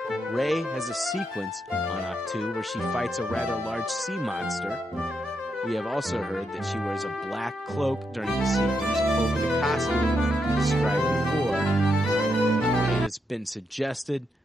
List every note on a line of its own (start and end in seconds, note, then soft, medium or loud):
0.04 0.51 A2 medium
0.04 1.65 A3 soft
0.04 1.66 C4 soft
0.04 1.67 E4 soft
0.04 0.21 A4 medium
0.09 0.51 A2 medium
0.09 0.16 A4 medium
0.19 0.34 B4 medium
0.24 0.38 B4 medium
0.34 0.48 C5 medium
0.34 0.50 C5 medium
0.47 0.62 D5 medium
0.47 0.57 D5 medium
0.61 1.03 E4 medium
0.61 0.76 C5 medium
0.61 0.77 C5 medium
0.61 1.03 C6 medium
0.75 0.89 D5 medium
0.75 0.90 D5 medium
0.88 1.03 E5 medium
1.01 1.16 F5 medium
1.06 1.11 F5 medium
1.15 1.58 E4 medium
1.15 1.30 G5 medium
1.15 1.24 G5 medium
1.15 1.57 C6 medium
1.29 1.43 A5 medium
1.29 1.45 A5 medium
1.68 2.14 F2 medium
1.68 2.75 A3 soft
1.68 2.76 C4 soft
1.68 2.76 F4 soft
1.68 1.83 F5 medium
1.68 1.84 F5 medium
1.72 2.14 F2 soft
1.84 1.98 D5 medium
1.84 2.01 D5 medium
1.97 2.11 E5 medium
1.97 2.15 E5 medium
2.10 2.25 D5 medium
2.10 2.28 D5 medium
2.25 2.66 A4 soft
2.25 2.39 C5 medium
2.25 2.40 C5 medium
2.25 2.66 C6 medium
2.38 2.44 B4 medium
2.38 2.53 B4 medium
2.53 2.58 A4 medium
2.53 2.70 A4 medium
2.66 2.80 C5 medium
2.66 2.81 C5 medium
2.77 3.22 F2 medium
2.77 3.22 F2 soft
2.77 3.31 B3 soft
2.77 3.32 G4 soft
2.77 3.20 G4 medium
2.77 3.07 D5 medium
2.77 3.09 D5 medium
2.81 3.21 B5 medium
3.06 3.20 C5 medium
3.06 3.24 C5 medium
3.19 3.33 D5 medium
3.19 3.35 D5 medium
3.31 3.76 E2 medium
3.31 3.76 E2 soft
3.31 4.38 C4 soft
3.31 4.38 G4 soft
3.31 3.46 E5 medium
3.31 3.48 E5 medium
3.46 3.60 D5 medium
3.46 3.55 D5 medium
3.61 3.74 E5 medium
3.61 3.77 E5 medium
3.73 3.87 D5 medium
3.73 3.88 D5 medium
3.87 4.29 G4 medium
3.87 4.01 C5 medium
3.87 4.04 C5 medium
3.87 4.28 C6 medium
3.99 4.14 B4 medium
3.99 4.18 B4 medium
4.14 4.20 C5 medium
4.14 4.29 C5 medium
4.28 4.42 G5 medium
4.28 4.44 G5 medium
4.38 4.85 F2 medium
4.38 4.93 A3 soft
4.38 4.92 C4 soft
4.38 4.94 F4 soft
4.38 4.48 F5 medium
4.38 4.69 F5 medium
4.38 4.82 C6 medium
4.43 4.84 F2 soft
4.43 4.83 A4 medium
4.69 4.77 E5 medium
4.69 4.82 E5 medium
4.93 5.39 E2 soft
4.93 5.39 E2 medium
4.93 6.01 C4 soft
4.93 6.01 G4 soft
4.93 5.10 D5 medium
4.97 5.13 D5 medium
5.11 5.24 C5 medium
5.11 5.26 C5 medium
5.25 5.41 D5 medium
5.25 5.38 D5 medium
5.38 5.51 C5 medium
5.38 5.55 C5 medium
5.51 5.92 G4 soft
5.51 5.65 B4 medium
5.51 5.66 B4 medium
5.51 5.92 G5 medium
5.67 5.79 A4 medium
5.67 5.72 A4 medium
5.79 5.95 G4 medium
5.79 5.93 G4 medium
5.94 6.08 B4 medium
5.94 5.99 B4 medium
6.01 6.57 A3 soft
6.01 6.56 D4 soft
6.01 6.58 F4 soft
6.06 6.48 F2 soft
6.06 6.49 F2 medium
6.06 6.47 D4 soft
6.06 6.20 A4 medium
6.06 6.20 A4 soft
6.06 6.46 A5 medium
6.21 6.27 G4 medium
6.21 6.34 G4 medium
6.33 6.40 F4 medium
6.33 6.48 F4 medium
6.48 6.62 A4 medium
6.48 6.54 A4 medium
6.57 7.65 C4 soft
6.57 7.66 E4 soft
6.57 7.98 G4 medium
6.61 7.04 G2 medium
6.61 7.04 G2 soft
6.61 7.97 G4 medium
7.16 7.57 E4 soft
7.16 7.57 C6 medium
7.67 8.14 G2 medium
7.67 8.22 B3 soft
7.67 8.23 D4 soft
7.67 8.24 G4 soft
7.67 8.12 B5 soft
7.72 8.14 G2 soft
7.72 8.12 G4 soft
8.22 8.77 C2 medium
8.22 9.84 C4 medium
8.22 9.84 E4 medium
8.22 9.85 G4 medium
8.22 8.38 G5 loud
8.27 9.31 E4 medium
8.27 8.33 G4 medium
8.27 8.39 G4 medium
8.40 8.56 A4 medium
8.40 8.54 A4 medium
8.40 8.53 A5 medium
8.53 8.68 B4 medium
8.53 8.67 B4 medium
8.53 8.59 B5 loud
8.67 8.81 C5 medium
8.67 8.73 C5 medium
8.67 8.80 C6 medium
8.79 9.34 D2 medium
8.79 9.31 D2 medium
8.79 9.34 D2 medium
8.79 8.94 D5 medium
8.79 8.93 D6 loud
8.94 9.08 E5 medium
8.94 9.00 E6 loud
9.08 9.35 D5 medium
9.08 9.35 D6 loud
9.35 9.89 E1 medium
9.35 9.85 E2 medium
9.35 9.90 E2 medium
9.35 9.88 E4 medium
9.35 9.48 C5 medium
9.35 9.51 C5 medium
9.35 9.48 C6 loud
9.49 9.62 B4 medium
9.49 9.64 B4 medium
9.49 9.62 B5 medium
9.61 9.75 A4 medium
9.61 9.79 A4 medium
9.61 9.76 A5 medium
9.76 9.89 G4 medium
9.76 9.92 G4 medium
9.76 9.89 G5 medium
9.85 10.92 B3 medium
9.85 10.93 F4 medium
9.85 10.94 B4 medium
9.89 10.42 D2 medium
9.89 10.40 D2 medium
9.89 10.43 D2 medium
9.89 10.43 B3 medium
9.89 10.03 F4 medium
9.89 10.05 F4 loud
9.89 10.03 F5 loud
10.03 10.17 E4 medium
10.03 10.16 E4 medium
10.03 10.17 E5 medium
10.17 10.32 D4 medium
10.17 10.22 D4 medium
10.17 10.31 D5 medium
10.30 10.43 E4 medium
10.30 10.44 E4 medium
10.30 10.37 E5 medium
10.43 10.97 D2 medium
10.43 10.94 D3 medium
10.43 10.97 D3 medium
10.43 10.97 B3 medium
10.43 10.56 F4 medium
10.43 10.57 F4 medium
10.43 10.58 F5 loud
10.57 10.63 G4 medium
10.57 10.71 G4 medium
10.57 10.71 G5 loud
10.71 10.86 A4 medium
10.71 10.85 A4 medium
10.71 10.84 A5 loud
10.84 10.99 B4 medium
10.84 10.98 B4 medium
10.84 10.98 B5 loud
10.94 11.51 E1 medium
10.94 11.49 C4 medium
10.94 11.47 E4 medium
10.94 11.48 G4 medium
10.94 11.25 C5 loud
10.98 11.48 E2 medium
10.98 11.52 E2 medium
10.98 11.52 C4 medium
10.98 11.07 C5 medium
10.98 11.26 C6 medium
11.25 11.52 G4 medium
11.25 11.37 G4 medium
11.25 11.53 G5 loud
11.48 13.06 D4 medium
11.48 13.06 G4 medium
11.52 12.05 G1 medium
11.52 12.03 G2 medium
11.52 12.05 G2 medium
11.52 12.06 D4 medium
11.52 11.58 E4 loud
11.52 11.65 E4 loud
11.52 11.66 E5 loud
11.66 11.79 F4 medium
11.66 11.72 F4 medium
11.66 11.80 F5 medium
11.79 11.92 G4 medium
11.79 11.93 G4 medium
11.79 11.94 G5 loud
11.93 12.08 A4 medium
11.93 12.06 A4 medium
11.93 12.07 A5 loud
12.05 12.61 A1 medium
12.05 12.61 A2 medium
12.05 12.57 A2 medium
12.05 13.06 D4 medium
12.05 12.19 B4 loud
12.05 12.21 B4 medium
12.05 12.20 B5 loud
12.20 12.33 C5 medium
12.20 12.35 C6 loud
12.33 12.60 B4 medium
12.33 12.42 B5 loud
12.60 13.06 B1 medium
12.60 13.06 B2 medium
12.60 12.73 A4 loud
12.60 12.76 A4 medium
12.60 12.74 A5 loud
12.73 12.87 G4 loud
12.73 12.89 G4 medium
12.73 12.88 G5 loud
12.87 13.01 F4 medium
12.87 13.02 F5 medium
13.00 13.06 E4 loud
13.00 13.06 E4 medium
13.00 13.06 E5 loud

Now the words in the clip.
Rey has a sequence on Ahch-To where she fights a rather large sea monster. We have also heard that she wears a black cloak during the sequence over the costume we described before. Uh, it has been suggested,